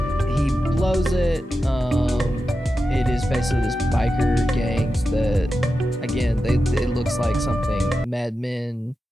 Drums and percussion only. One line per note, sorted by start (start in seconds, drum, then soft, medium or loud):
0.09 cabasa soft
0.20 djembe slap medium
0.20 djembe bass medium
0.20 cabasa medium
0.37 kick loud
0.37 open hi-hat soft
0.37 cabasa soft
0.49 open hi-hat soft
0.49 cabasa soft
0.66 djembe tone medium
0.66 cabasa soft
0.77 kick loud
0.77 djembe bass medium
0.77 low conga medium
0.77 cabasa medium
0.94 cross-stick soft
0.94 open hi-hat soft
0.94 cabasa soft
1.06 cross-stick medium
1.06 open hi-hat soft
1.06 cabasa soft
1.23 djembe tone soft
1.23 cabasa soft
1.35 cabasa medium
1.51 open hi-hat medium
1.51 djembe tone medium
1.51 cabasa soft
1.63 kick loud
1.63 open hi-hat soft
1.63 cabasa soft
1.81 djembe slap medium
1.81 cabasa soft
1.92 djembe tone medium
1.92 cabasa medium
2.09 open hi-hat soft
2.09 cabasa soft
2.20 cross-stick loud
2.20 open hi-hat soft
2.20 low conga medium
2.20 cabasa soft
2.38 cabasa soft
2.49 djembe slap medium
2.49 djembe bass medium
2.49 cabasa medium
2.66 kick loud
2.66 open hi-hat medium
2.66 cabasa soft
2.77 open hi-hat soft
2.77 djembe slap medium
2.77 cabasa soft
2.94 djembe bass medium
2.94 cabasa soft
3.06 kick medium
3.06 cross-stick soft
3.06 low conga medium
3.06 cabasa medium
3.22 open hi-hat soft
3.22 djembe bass medium
3.22 cabasa soft
3.34 cross-stick medium
3.34 open hi-hat soft
3.34 cabasa soft
3.51 kick loud
3.51 cabasa soft
3.63 djembe slap soft
3.63 cabasa medium
3.80 open hi-hat medium
3.80 djembe tone medium
3.80 cabasa soft
3.92 kick loud
3.92 open hi-hat soft
3.92 low conga medium
3.92 cabasa soft
4.08 djembe slap medium
4.08 cabasa soft
4.20 djembe tone medium
4.20 cabasa medium
4.37 open hi-hat soft
4.37 cabasa soft
4.49 cross-stick loud
4.49 open hi-hat soft
4.49 cabasa soft
4.67 cabasa soft
4.77 djembe slap medium
4.77 djembe bass medium
4.77 low conga medium
4.77 cabasa medium
4.94 kick loud
4.94 open hi-hat medium
4.94 cabasa soft
5.06 open hi-hat soft
5.06 cabasa soft
5.23 djembe tone medium
5.23 cabasa soft
5.35 kick medium
5.35 djembe bass medium
5.35 cabasa medium
5.51 cross-stick soft
5.51 open hi-hat medium
5.51 cabasa soft
5.63 cross-stick medium
5.63 open hi-hat soft
5.63 low conga medium
5.63 cabasa soft
5.81 djembe tone soft
5.81 cabasa soft
5.92 cabasa medium
6.09 open hi-hat soft
6.09 djembe tone medium
6.09 cabasa soft
6.20 kick loud
6.20 open hi-hat soft
6.20 cabasa soft
6.38 djembe slap soft
6.38 cabasa soft
6.49 djembe tone medium
6.49 low conga medium
6.49 cabasa medium
6.66 open hi-hat medium
6.66 cabasa soft
6.77 cross-stick loud
6.77 open hi-hat soft
6.77 cabasa soft
6.95 cabasa soft
7.06 djembe slap medium
7.06 djembe bass medium
7.06 cabasa medium
7.23 kick loud
7.23 open hi-hat medium
7.23 cabasa soft
7.34 open hi-hat soft
7.34 djembe slap medium
7.34 low conga medium
7.34 cabasa soft
7.51 djembe bass medium
7.51 cabasa soft
7.63 kick medium
7.63 cross-stick soft
7.63 cabasa medium
7.80 open hi-hat medium
7.80 djembe bass medium
7.80 cabasa soft
7.92 cross-stick loud
7.92 open hi-hat soft
7.92 cabasa soft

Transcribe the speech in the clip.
he blows it. Um, it is basically this biker gangs that, again, they it looks like something Mad Men